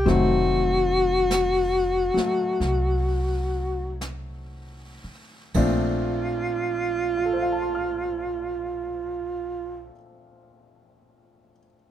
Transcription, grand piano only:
0.05 5.54 D#3 soft
0.05 2.13 F#3 soft
0.05 2.15 A3 soft
0.05 5.55 C4 soft
2.14 5.54 F#3 soft
2.14 5.54 A3 soft
5.55 9.92 A#2 soft
5.55 9.92 F3 soft
5.55 9.93 A3 soft
5.55 9.93 C4 soft
5.55 9.94 D4 medium
7.17 11.51 F4 soft
7.26 11.59 A4 soft
7.33 11.67 C5 soft
7.42 11.76 F5 soft
7.52 11.86 A5 soft
7.62 11.91 C6 soft
7.75 11.91 F6 soft

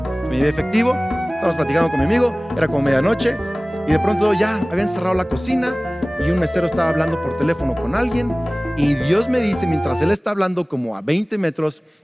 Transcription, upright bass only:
0.00 0.52 B1 medium
0.58 1.07 F#2 medium
1.10 1.92 E2 medium
1.98 2.47 E2 medium
2.50 3.32 A1 medium
3.38 3.87 E2 medium
3.90 4.73 F2 medium
4.77 5.11 A2 medium
5.14 5.30 E2 medium
5.31 6.13 D2 medium
6.19 6.68 D2 medium
6.71 7.54 E2 medium
7.59 7.92 B1 medium
7.94 8.11 B1 medium
8.12 8.94 A1 medium
8.99 9.48 E2 medium
9.52 10.15 F2 medium

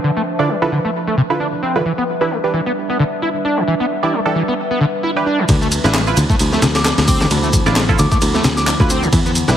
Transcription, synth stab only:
0.39 0.50 D3 medium
0.39 0.50 E4 medium
0.39 0.50 F4 medium
0.39 0.50 A4 medium
0.39 0.50 D5 medium
0.62 0.73 D3 loud
0.62 0.73 E4 medium
0.62 0.73 F4 medium
0.62 0.73 A4 medium
0.62 0.73 B4 loud
1.30 1.72 D3 medium
1.30 1.72 E4 medium
1.30 1.72 F4 medium
1.30 1.72 A4 medium
1.30 1.72 B4 medium
1.75 1.84 D3 medium
1.75 1.84 E4 medium
1.75 1.84 F4 medium
1.75 1.84 A4 medium
1.75 1.84 B4 medium
2.21 2.41 E3 medium
2.21 2.41 D4 medium
2.21 2.41 G4 medium
2.21 2.41 B4 medium
2.44 2.55 E3 medium
2.44 2.55 D4 medium
2.44 2.55 G4 medium
2.44 2.55 B4 medium
4.03 4.14 E3 medium
4.03 4.14 D4 medium
4.03 4.14 G4 medium
4.03 4.14 D5 medium
4.26 4.37 E3 loud
4.26 4.37 D4 medium
4.26 4.37 G4 medium
4.26 4.37 A4 loud
5.16 5.28 E3 medium
5.16 5.27 D4 medium
5.16 5.27 G4 medium
5.16 5.28 B4 medium
5.85 6.04 E4 medium
5.85 6.04 F4 medium
5.85 6.04 B4 medium
6.07 6.18 E4 medium
6.07 6.18 F4 medium
6.07 6.18 B4 loud
7.66 7.77 E4 medium
7.66 7.77 F4 medium
7.66 7.77 D5 loud
7.89 8.00 E4 loud
7.89 8.00 F4 medium
7.89 8.00 A4 loud
8.80 8.91 E4 medium
8.80 8.91 F4 medium
8.80 8.91 B4 medium
9.48 9.57 D4 medium
9.48 9.57 G4 medium
9.48 9.57 B4 medium

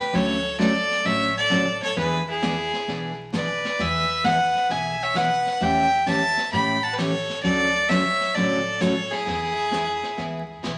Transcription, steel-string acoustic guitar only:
0.13 0.36 D3 medium
0.13 0.36 F#3 medium
0.13 0.37 A3 medium
0.13 0.37 C#4 medium
0.13 0.37 F#4 medium
0.58 0.71 D3 medium
0.58 0.71 F#3 medium
0.58 0.71 A3 medium
0.58 0.71 C#4 medium
0.58 0.71 F#4 medium
1.04 1.28 D3 medium
1.04 1.28 F#3 medium
1.04 1.28 A3 medium
1.04 1.28 C#4 medium
1.04 1.28 F#4 medium
1.50 1.62 D3 medium
1.50 1.62 F#3 medium
1.50 1.63 A3 medium
1.50 1.63 C#4 medium
1.50 1.63 F#4 medium
1.96 2.19 E3 medium
1.96 2.19 B3 medium
1.96 2.20 D4 medium
1.96 2.20 G#4 medium
2.42 2.54 E3 medium
2.42 2.55 B3 medium
2.42 2.55 D4 medium
2.42 2.55 G#4 medium
2.88 3.11 E3 medium
2.88 3.11 B3 medium
2.88 3.11 D4 medium
2.88 3.11 G#4 medium
3.33 3.45 E3 medium
3.33 3.46 B3 medium
3.33 3.46 D4 medium
3.33 3.46 G#4 medium
3.79 4.02 E3 medium
3.79 4.02 B3 medium
3.79 4.02 E4 medium
3.79 4.03 G#4 medium
4.24 4.37 E3 medium
4.24 4.37 B3 medium
4.24 4.37 E4 medium
4.24 4.37 G#4 medium
4.69 4.93 E3 medium
4.69 4.93 B3 medium
4.69 4.93 E4 medium
4.69 4.93 G#4 medium
5.14 5.27 E3 medium
5.14 5.28 B3 medium
5.14 5.28 E4 medium
5.14 5.28 G#4 medium
5.61 5.84 E3 medium
5.61 5.84 A3 medium
5.61 5.85 C#4 medium
5.61 5.85 G4 medium
6.06 6.19 E3 medium
6.06 6.19 A3 medium
6.06 6.19 C#4 medium
6.06 6.19 G4 medium
6.52 6.76 E3 medium
6.52 6.76 A3 medium
6.52 6.76 C#4 medium
6.52 6.76 G4 medium
6.98 7.11 E3 medium
6.98 7.11 A3 medium
6.98 7.11 C#4 medium
6.98 7.11 G4 medium
7.44 7.67 D3 medium
7.44 7.67 F#3 medium
7.44 7.67 A3 medium
7.44 7.67 C#4 medium
7.44 7.68 F#4 medium
7.89 8.02 D3 medium
7.89 8.02 F#3 medium
7.89 8.02 A3 medium
7.89 8.02 C#4 medium
7.89 8.02 F#4 medium
8.35 8.59 D3 medium
8.35 8.59 F#3 medium
8.35 8.59 A3 medium
8.35 8.59 C#4 medium
8.35 8.59 F#4 medium
8.80 8.93 D3 medium
8.80 8.93 F#3 medium
8.80 8.93 A3 medium
8.80 8.93 C#4 medium
8.80 8.93 F#4 medium
9.26 9.50 E3 medium
9.26 9.50 B3 medium
9.26 9.50 E4 medium
9.26 9.50 G#4 medium
9.71 9.84 E3 medium
9.71 9.84 B3 medium
9.71 9.85 E4 medium
9.71 9.85 G#4 medium
10.17 10.41 E3 soft
10.17 10.41 B3 medium
10.17 10.41 E4 medium
10.17 10.42 G#4 medium
10.63 10.76 E3 medium
10.63 10.76 B3 medium
10.63 10.76 E4 medium
10.63 10.76 G#4 medium

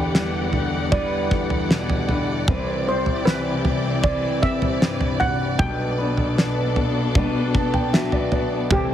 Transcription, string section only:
0.00 2.45 E2 medium
0.00 2.45 E3 medium
0.00 2.43 G4 medium
0.00 8.67 D5 medium
0.00 2.45 F#5 medium
2.47 5.56 C3 medium
2.47 5.56 G3 medium
2.47 5.56 E4 medium
2.47 5.56 G4 medium
5.59 8.68 B2 medium
5.59 8.68 B3 medium
5.59 8.68 D4 medium
5.59 8.68 A4 medium
8.70 8.94 C3 medium
8.70 8.94 A3 medium
8.70 8.94 E4 medium
8.70 8.94 G4 medium
8.70 8.94 A4 medium

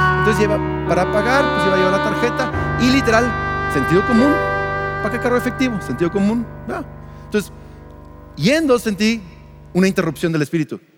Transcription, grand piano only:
0.00 2.49 D2 medium
0.00 0.66 F#3 medium
0.36 1.18 D#4 medium
0.87 1.74 F#3 medium
1.39 2.32 C4 soft
1.97 2.53 D#4 soft
2.53 6.42 G1 medium
2.53 6.42 D2 medium
4.15 8.04 G4 medium
4.15 8.06 B4 medium
4.20 8.08 D5 medium

